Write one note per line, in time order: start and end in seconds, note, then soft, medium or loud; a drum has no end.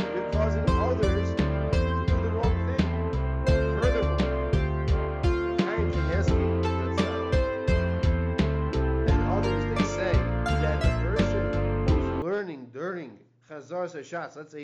0.00 0.29 D#2 medium
0.00 0.33 D#3 medium
0.00 0.33 G3 medium
0.00 0.33 A#3 medium
0.00 0.27 D4 medium
0.00 0.31 D4 medium
0.00 0.28 F4 medium
0.00 0.29 G4 medium
0.00 0.28 A#4 medium
0.32 0.61 D#2 medium
0.32 0.68 G3 soft
0.32 0.68 A#3 soft
0.32 0.67 D4 soft
0.32 closed hi-hat medium
0.64 0.96 F2 loud
0.64 1.02 F3 medium
0.64 1.03 A3 medium
0.64 3.42 C4 medium
0.64 1.03 C4 medium
0.64 3.43 E4 medium
0.64 3.44 G4 medium
0.64 0.82 C5 medium
0.64 kick loud
0.64 closed hi-hat medium
0.69 1.01 E4 medium
0.69 3.45 A4 medium
1.02 1.31 F2 medium
1.02 1.37 A3 soft
1.02 1.37 C4 soft
1.02 1.38 E4 soft
1.02 1.75 D5 loud
1.02 kick medium
1.02 closed hi-hat medium
1.37 1.66 D2 medium
1.37 1.73 F3 medium
1.37 1.73 A3 medium
1.37 1.72 C4 medium
1.37 1.71 E4 medium
1.37 snare medium
1.37 closed hi-hat medium
1.72 2.01 E2 medium
1.72 2.08 A3 soft
1.72 2.08 C4 soft
1.72 2.08 E4 soft
1.72 2.39 C5 medium
1.72 kick medium
1.72 closed hi-hat medium
2.08 2.36 F2 medium
2.08 2.43 F3 medium
2.08 2.43 A3 medium
2.08 2.43 C4 medium
2.08 2.41 E4 medium
2.08 kick medium
2.08 closed hi-hat medium
2.43 2.71 F2 medium
2.43 2.78 A3 soft
2.43 2.79 C4 soft
2.43 2.78 E4 soft
2.43 3.09 A4 medium
2.43 kick medium
2.43 closed hi-hat medium
2.78 3.06 E2 medium
2.78 3.14 A3 medium
2.78 3.14 C4 medium
2.78 3.13 E4 medium
2.78 snare loud
2.78 closed hi-hat medium
3.13 3.41 C2 medium
3.13 3.48 A3 soft
3.13 3.48 C4 soft
3.13 3.48 E4 medium
3.13 closed hi-hat medium
3.44 3.76 D2 medium
3.44 6.22 C4 medium
3.44 6.24 F4 medium
3.44 3.83 C5 loud
3.44 6.23 E5 medium
3.44 kick loud
3.48 3.83 D3 medium
3.48 3.83 A3 medium
3.48 3.83 C4 medium
3.48 3.82 F4 medium
3.48 6.25 A4 medium
3.48 closed hi-hat medium
3.82 4.18 A3 soft
3.82 4.19 C4 soft
3.82 4.18 F4 medium
3.82 4.49 D5 loud
3.82 kick medium
3.82 closed hi-hat medium
4.02 4.18 D2 medium
4.02 closed hi-hat soft
4.18 4.46 C2 medium
4.18 4.53 D3 medium
4.18 4.54 A3 medium
4.18 4.53 C4 medium
4.18 4.52 F4 medium
4.18 snare medium
4.18 closed hi-hat medium
4.53 5.54 D2 medium
4.53 4.89 A3 soft
4.53 4.89 C4 soft
4.53 4.88 F4 medium
4.53 5.25 G4 medium
4.53 kick medium
4.53 snare soft
4.53 closed hi-hat medium
4.88 5.23 D3 medium
4.88 5.24 A3 medium
4.88 5.23 C4 medium
4.88 5.22 F4 medium
4.88 kick medium
4.88 closed hi-hat medium
5.23 5.58 A3 soft
5.23 5.59 C4 soft
5.23 5.58 F4 soft
5.23 5.90 F4 medium
5.23 kick medium
5.23 closed hi-hat medium
5.58 5.93 D3 medium
5.58 5.94 A3 medium
5.58 5.94 C4 medium
5.58 5.92 F4 medium
5.58 snare loud
5.58 closed hi-hat medium
5.78 5.90 E2 medium
5.93 6.09 D2 medium
5.93 6.28 A3 soft
5.93 6.28 C4 soft
5.93 6.28 F4 medium
5.93 open hi-hat medium
6.12 6.26 E2 medium
6.12 closed hi-hat soft
6.26 7.33 F2 loud
6.26 6.63 F3 medium
6.26 6.64 A3 medium
6.26 8.68 C4 medium
6.26 6.64 C4 medium
6.26 8.69 E4 medium
6.26 6.63 E4 medium
6.26 8.70 G4 medium
6.26 kick loud
6.26 closed hi-hat medium
6.30 6.62 A4 loud
6.30 8.70 A4 medium
6.63 6.98 C4 soft
6.63 6.99 E4 soft
6.63 6.98 A4 medium
6.63 6.97 A4 medium
6.63 closed hi-hat medium
6.98 7.33 A3 medium
6.98 7.34 C4 medium
6.98 7.33 E4 medium
6.98 7.32 A4 medium
6.98 7.34 D5 medium
6.98 snare loud
6.98 closed hi-hat medium
7.32 7.61 G2 medium
7.32 7.68 C4 soft
7.32 7.68 E4 medium
7.32 7.68 A4 medium
7.32 7.65 C5 medium
7.32 kick medium
7.32 snare soft
7.32 closed hi-hat medium
7.68 7.96 F2 medium
7.68 8.03 F3 medium
7.68 8.03 A3 medium
7.68 8.04 C4 medium
7.68 8.04 E4 medium
7.68 8.02 A4 medium
7.68 8.69 C5 medium
7.68 kick medium
7.68 closed hi-hat medium
8.03 8.31 E2 medium
8.03 8.38 C4 soft
8.03 8.39 E4 soft
8.03 8.38 A4 medium
8.03 kick medium
8.03 closed hi-hat medium
8.38 8.67 D2 medium
8.38 8.73 A3 medium
8.38 8.74 C4 medium
8.38 8.74 E4 medium
8.38 8.72 A4 medium
8.38 snare loud
8.38 closed hi-hat medium
8.71 9.02 C2 medium
8.71 9.07 C4 medium
8.71 9.08 E4 soft
8.71 9.09 E4 medium
8.71 9.08 G4 medium
8.71 9.08 A4 medium
8.71 9.09 A4 medium
8.71 closed hi-hat medium
8.76 9.10 C4 soft
9.06 10.09 G1 medium
9.06 9.44 G2 medium
9.06 9.44 D3 medium
9.06 9.44 F3 medium
9.06 11.13 A#3 medium
9.06 9.44 A#3 medium
9.06 11.14 D4 medium
9.06 11.15 F4 medium
9.06 kick loud
9.06 closed hi-hat medium
9.10 9.44 F4 medium
9.10 9.44 A4 medium
9.10 11.16 A5 medium
9.43 9.77 F3 soft
9.43 9.78 A#3 soft
9.43 9.79 F4 medium
9.43 9.76 A#4 medium
9.43 closed hi-hat medium
9.76 10.13 F3 medium
9.76 10.14 A#3 medium
9.76 10.43 D5 medium
9.76 snare loud
9.76 closed hi-hat medium
9.80 10.13 F4 medium
9.80 10.12 A4 medium
10.13 10.41 A#1 medium
10.13 10.49 F3 soft
10.13 10.49 A#3 soft
10.13 10.49 F4 soft
10.13 10.48 A4 medium
10.13 kick medium
10.13 closed hi-hat medium
10.46 10.77 D2 medium
10.46 10.84 G2 medium
10.46 10.84 D3 medium
10.46 10.79 F5 loud
10.46 closed hi-hat medium
10.50 10.84 F3 medium
10.50 10.84 A#3 medium
10.50 10.83 F4 medium
10.50 10.82 A4 medium
10.81 11.12 A#1 medium
10.81 11.18 F4 soft
10.81 11.18 A4 medium
10.81 10.95 E5 medium
10.81 kick medium
10.81 closed hi-hat medium
10.86 11.16 F3 soft
10.86 11.17 A#3 soft
11.16 11.46 G1 medium
11.16 11.53 F3 medium
11.16 11.88 A#3 soft
11.16 11.53 A#3 medium
11.16 11.88 D4 soft
11.16 11.54 F4 medium
11.16 11.89 F4 soft
11.16 11.89 A4 soft
11.16 11.52 A4 medium
11.16 11.68 D5 medium
11.16 snare loud
11.16 closed hi-hat medium
11.53 11.88 G1 medium
11.53 11.87 F3 soft
11.53 11.89 A#3 soft
11.53 11.89 F4 soft
11.53 11.88 A4 medium
11.53 closed hi-hat medium
11.86 12.22 F1 loud
11.86 12.22 F3 medium
11.86 12.22 A3 medium
11.86 12.22 C4 medium
11.86 12.22 E4 medium
11.86 12.22 E4 loud
11.86 12.22 G4 medium
11.86 12.22 A4 loud
11.86 kick loud
11.86 closed hi-hat medium
11.92 12.22 A4 medium